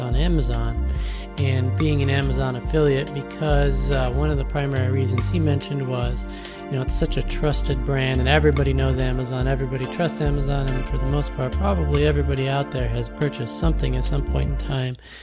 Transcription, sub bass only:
0.11 G1
0.75 C2
1.39 G2
2.23 A#1
3.49 G1
4.13 C2
4.76 G2
6.87 D1
7.51 G1
8.14 D2
8.99 F1
10.25 D1
10.89 G1
11.53 D2
13.64 G1
14.27 C2

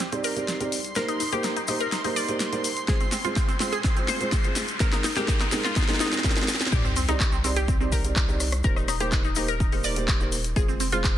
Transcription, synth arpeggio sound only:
0.00 C4
0.12 C4
0.24 A#4
0.96 A#4
1.08 D#4
1.20 D#4
1.33 G4
1.44 D#4
1.57 D#4
1.68 D#4
1.81 A#4
1.92 D#4
2.05 D#4
2.16 D5
2.88 G#4
3.01 C4
3.12 C4
3.24 F4
3.36 C4
3.48 C4
3.60 C4
3.72 G#4
3.84 C4
3.97 C4
4.08 C5
4.80 A#4
4.92 D#4
5.04 D#4
5.16 G4
5.28 D#4
5.41 D#4
5.52 D#4
5.64 F4
5.76 D#4
5.89 D#4
6.00 D#4
6.72 G4
6.85 C4
6.96 C4
7.09 D#4
7.20 C4
7.33 C4
7.44 C4
7.56 G4
7.68 C4
7.80 C4
7.92 A#4
8.64 A#4
8.76 D#4
8.88 D#4
9.01 G4
9.12 D#4
9.25 D#4
9.36 D#4
9.49 A#4
9.60 D#4
9.73 D#4
9.84 D5
10.56 G#4
10.69 C4
10.80 C4
10.93 F4
11.04 C4

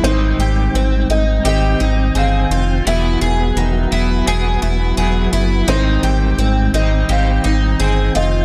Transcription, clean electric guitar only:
0.02 G#2 D#3 G3
0.06 C4 D#4 C5
1.43 G3 C4 D#4
1.48 C5
2.15 C4 D#4 C5
2.85 E3 F#3 B3 G#4
3.91 B3 E4 G#4
4.26 F#3 B3 E4 G#4
4.97 F#3 B3 E4 G#4
5.68 G#2 D#3 G3 C4 D#4 C5
6.74 C4 D#4 C5
6.78 G3
7.09 G3 C4 D#4 C5
7.81 C4 D#4 C5

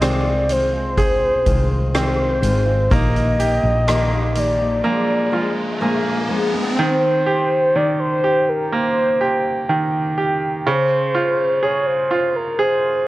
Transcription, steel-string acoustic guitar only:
0.00 C3 D#3 G#3 C4 F4
0.24 G#3 C4 F4
0.49 D#3 G#3 C4 F4
0.73 G#3 C4 F4
1.46 D#3 G#3 C4 F4
1.94 C3 D#3 G#3 C4 F4
2.42 D#3 G#3 C4 F4
2.66 G#3 C4 F4
2.90 A#2 D#3 A#3 D#4 G4
3.38 D#3 A#3 D#4 G4
3.87 A#2 D#3 A#3 D#4 G4
4.11 A#3 D#4 G4
4.35 D#3 A#3 D#4 G4
4.59 A#3 D#4 G4
4.84 A#2 F3 G#3 D4 G#4
5.31 F3 G#3 D4 G#4
5.80 A#2 F3 G#3 D4 G#4
6.28 F3 G#3 D4 G#4
6.52 G#3 D4 G#4

